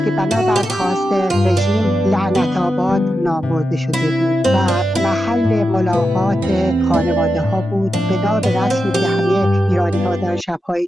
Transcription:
Already playing: D3 C4 D4 E4 F#4
0.31 A2 F#4
0.56 G4
0.63 A4
0.70 G4
0.80 C4 D4 F#5
1.30 G2 F4
1.57 D4
1.82 F3 G3 B3
2.34 D3 B3
2.88 F3 G3 B3
3.43 C3
3.93 C4 D4 E4
4.44 G2 C4
4.68 D4
4.95 C4 D4 E4
5.44 A2
5.92 C3 A3 B3 B4
6.42 E2 C4
6.93 A3 B3 C4 D4
7.43 A2
7.93 F3 C4 D4
8.43 A2 B3
8.70 C4
8.93 F3 C4 D4 G4
9.42 G2
9.92 G3 B3 D4 F4

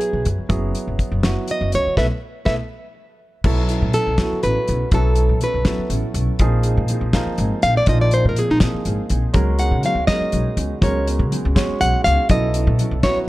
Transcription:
Already playing: F#3 B3 E4 G#4 B4
0.01 closed hi-hat
0.13 B1
0.25 F#2, closed hi-hat
0.39 muted upright bass stroke
0.49 F#1 F#3 B3 E4 G#4, kick, closed hi-hat
0.75 closed hi-hat
0.87 F#1
0.99 kick, closed hi-hat
1.12 F#1
1.23 F#3 B3 E4 F#4, snare, closed hi-hat
1.48 D#5, closed hi-hat
1.61 F#1
1.72 C#2 C#5, closed hi-hat
1.86 muted upright bass stroke
1.97 B1 A3 B3 E4 A4 B4 E5, kick, snare
2.45 B1 A3 B3 E4 A4 B4 E5, kick, snare
3.44 B1 F#3 B3 C#4 E4 A4, kick, crash
3.69 C#4 E4 A4, closed hi-hat
3.82 B2
3.93 F#3 C#4 E4 A4, closed hi-hat
4.07 B1
4.18 F#3 B3 C#4 E4 F#4 A4, kick, snare, closed hi-hat
4.32 muted upright bass stroke
4.43 A1 F#3 C#4 E4 A4 B4, closed hi-hat
4.68 B1 C#4 E4 A4, closed hi-hat
4.91 B1 F#3 B3 C#4 E4 A4, kick, closed hi-hat
5.16 C#4 E4 A4, closed hi-hat
5.29 B2
5.41 F#3 C#4 E4 A4 B4, closed hi-hat
5.54 B1
5.65 F#3 B3 C#4 E4 A4, kick, snare, closed hi-hat
5.78 muted upright bass stroke
5.90 A1 F#3 C#4 E4 A4, closed hi-hat
6.14 B1 C#4 E4 A4, closed hi-hat
6.39 A#1 F3 A#3 C4 D#4 G#4, kick, closed hi-hat
6.63 C4 D#4 G#4, closed hi-hat
6.77 A#2
6.88 F3 C4 D#4 G#4, closed hi-hat
7.01 A#1
7.13 F3 A#3 C4 D#4 G#4 A#4, kick, snare, closed hi-hat
7.26 muted upright bass stroke
7.38 G#1 F3 C4 D#4 G#4, closed hi-hat
7.62 A#1 C4 D#4 G#4 F5, closed hi-hat
7.77 D5
7.86 A#1 F3 A#3 C4 D#4 F4 G#4 D#5, kick, closed hi-hat
8.01 D5
8.11 C4 D#4 G#4 C5, closed hi-hat
8.25 A#2 A#4
8.36 F3 C4 D#4 G#4, closed hi-hat
8.50 A#1 D#4
8.60 F3 A#3 C4 D#4 G#4, kick, snare, closed hi-hat
8.74 muted upright bass stroke
8.85 G#1 F3 C4 D#4 G#4, closed hi-hat
9.10 A#1 C4 D#4 G#4, closed hi-hat
9.33 C#2 F#3 G#3 B3 C#4 D#4 F#4 G#4 A#4, kick, closed hi-hat
9.59 B3 D#4 G#4 F#5, closed hi-hat
9.71 C#3
9.83 F#3 B3 D#4 G#4 F5, closed hi-hat
9.95 C#2
10.07 F#3 G#3 B3 C#4 D#4 F#4 G#4 A#4 D#5, kick, snare, closed hi-hat
10.20 muted upright bass stroke
10.32 B1 F#3 B3 D#4 G#4, closed hi-hat
10.57 C#2 B3 D#4 G#4, closed hi-hat
10.81 C#2 F#3 G#3 B3 C#4 D#4 F#4 G#4 A#4 C#5, kick, closed hi-hat
11.06 B3 D#4 G#4, closed hi-hat
11.19 C#3
11.31 F#3 B3 D#4 G#4, closed hi-hat
11.45 C#2
11.55 F#3 G#3 B3 C#4 D#4 F#4 G#4 C#5, kick, snare, closed hi-hat
11.69 muted upright bass stroke
11.81 B1 F#3 B3 D#4 G#4 F#5, closed hi-hat
12.04 C#2 B3 D#4 G#4 F5, closed hi-hat
12.29 B1 F#3 B3 C#4 E4 A4 D#5, kick, closed hi-hat
12.54 C#4 E4 A4, closed hi-hat
12.67 B2
12.79 F#3 C#4 E4 A4, closed hi-hat
12.91 B1
13.03 F#3 B3 C#4 E4 F#4 A4 C#5, kick, snare, closed hi-hat
13.17 muted upright bass stroke

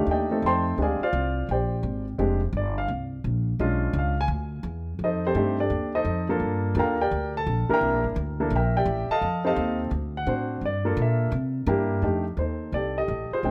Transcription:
Already playing: A3 D4 D#4 G4
0.07 D#2
0.11 G4 D5 D#5 G5
0.31 A3 C4 D#4 A4
0.42 F2 C6
0.47 C5 G5 A5
0.78 D2 G#3 C4 D4 G4
0.82 G#4 D5 F5 G#5
1.00 F4 C5 D5 F5, muted upright bass stroke
1.13 C2
1.49 A#1 G4 C5 D5 G5
1.83 G#1
2.18 F1 G#3 C4 D4 G4
2.53 G1
2.57 D5
2.78 F5
2.88 C2
3.24 A#1
3.59 B1 G#3 C#4 D4 F4
3.93 C#2
3.99 F5
4.21 G#5
4.28 D2
4.63 E2
4.99 F2
5.04 D#4 A4 C5 D#5
5.27 C4 G4 A4 C5
5.35 G2 A3 D4 D#4 G4
5.60 D4 G4 A4 D5
5.70 D#2
5.95 D#4 A4 C5 D#5
6.05 F2
6.29 A#3 D4 F4 A4
6.40 G2
6.75 D#2 A#3 D4 F4 A4
6.79 A#4 F5 G5 A#5
7.01 G4 A#4 D5 G5
7.11 D2
7.37 A4 A5
7.47 A#1
7.69 A#3 D4 E4 A#4, muted upright bass stroke
7.73 A#4 E5 G5 A#5
7.81 C2
7.93 A#1
8.04 G1
8.16 D2
8.40 A#3 D4 E4 A4
8.50 A#1
8.55 A#4 E5 G5 A#5
8.77 G4 D5 E5 G5
8.85 A1
9.09 A4 D#5 F5 A5, muted upright bass stroke
9.21 F2
9.45 C4 D#4 G4 A4 D#5 F5 A5
9.56 D#2
9.91 D2
10.17 F#5
10.27 A2 C4 D4 F#4 C5
10.61 G2
10.66 D5
10.85 A#3 D4 F4 A4
10.97 A#2
11.02 E5
11.32 C3
11.66 G2 A#3 D4 E4 G4
12.02 F2 A3 D4 D#4 G4
12.37 D#2 D#4 A4 C5
12.72 C2 G4 A4 D5
12.98 G4 A4 D#5
13.08 A1
13.31 F4 G#4 C5, muted upright bass stroke
13.43 A#1 G#3 C4 D4 G5

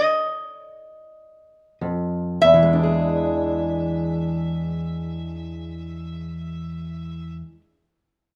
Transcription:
Already playing: D#5
1.81 F2
2.42 E2 E5
2.54 E3
2.63 G#3
2.73 D4
2.83 G#4

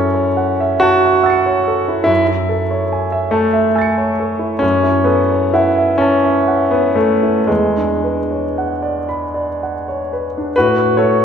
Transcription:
Already playing: F#2 C#4 E4 A4
0.15 C#5
0.37 F#5
0.61 E5
0.80 F#4 A5
1.04 E5
1.23 F#5 E6 A6
1.30 C#7
1.46 C#5
1.68 A4
1.88 E4
2.04 F#2 E4
2.27 E4
2.49 A4
2.71 C#5
2.92 G#5
3.12 E5
3.31 A3 A5
3.53 E5
3.75 G#5 E6 A6
3.82 C#7
3.98 C#5
4.20 A4
4.39 E4
4.59 F#2 C#4
4.83 E4
5.04 B3 A4
5.32 C#5
5.54 E4 F#5
5.78 E5
5.98 C#4 A5
6.24 E5
6.48 F#5
6.71 B3 C#5
6.95 A3 A4
7.23 E4
7.47 E2 G#3
7.77 D4
8.04 B4
8.31 C#5
8.58 F#5
8.83 D5
9.09 B5
9.34 D5
9.63 F#5
9.88 C#5
10.13 B4
10.38 D4
10.56 A2 F#4 B4
10.97 A3 A4 C#5

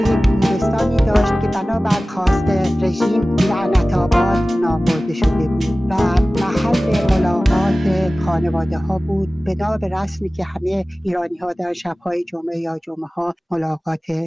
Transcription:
Already playing: G#3 A#3 E4 G4 A#4
0.03 C2 G#3 A#3 D4 G4, closed hi-hat, muted conga, low conga
0.12 E4
0.24 kick
0.42 A#4 G5, snare, closed hi-hat, high conga
0.62 D2 G#4 E5
0.78 E1 E4 C5, closed hi-hat
0.99 D4 A#4, kick, high conga
1.15 F1 G#3 C4 D#4 F#4, kick, closed hi-hat, muted conga
1.24 G4
1.53 closed hi-hat
1.73 F2
1.90 snare, closed hi-hat, high conga
2.26 D#2 A#3 D4 F4 G4, kick, closed hi-hat, low conga
2.47 low conga
2.64 closed hi-hat, muted conga
3.00 A#3 D4 F4 A#4, closed hi-hat, muted conga
3.22 D#2
3.38 G4 D#5, snare, closed hi-hat, high conga
3.58 F4 D5
3.75 G1, kick, closed hi-hat
3.95 D4 A#4, high conga
4.11 G#1 A#3 C4 D#4 F4, kick, closed hi-hat, muted conga
4.33 snare
4.49 closed hi-hat
4.70 A#1
4.86 snare, closed hi-hat, high conga
5.22 C2 G#3 A#3 E4 G4, kick, closed hi-hat, low conga
5.60 closed hi-hat, muted conga
5.97 C2 G#3 A#3 E4 G#4, closed hi-hat, muted conga, low conga
6.17 kick
6.35 D4 A#4, snare, high conga
6.55 D2 E4 C5, snare
6.72 D2 D5, snare
6.92 G#4 E5, snare, high conga
7.05 G3 A#3
7.09 D#2 D4, kick, snare, muted conga
7.14 F4
7.41 G3 A#3
7.46 D#2 D4, kick, crash, muted conga
7.50 F4

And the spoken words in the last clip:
یک گورستانی داشت که بنابر خواست رژیم لعنت آباد نام برده شده بود و محل ملاقات خانواده ها بود. بنا به رسمی که همه ایرانی ها در شبهای جمعه یا جمعه ها ملاقات